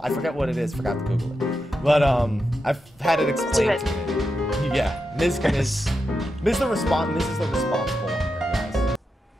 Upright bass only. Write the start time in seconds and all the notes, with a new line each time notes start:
0.40 E3
0.73 C3
0.85 G#2
1.06 A#2
1.20 C3
1.72 D#3
2.06 C3
2.19 G#2
2.39 A#2
2.52 C#3
3.52 F2
3.85 D#2
4.19 C#2
4.30 C2
4.41 G#1
4.52 C2
4.86 D#2
5.19 C#2
5.52 G#1
5.86 C2
6.19 C#2
6.52 D#2
6.86 F2
7.20 G#2
7.53 C3
7.86 A#2
8.20 F2
8.53 A2
8.87 A#2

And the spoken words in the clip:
I forget what it is. Forgot to Google it, but um, I've had it explained to me. Yeah, Miz Miz Miz the respon Miz is the responsible one here, guys.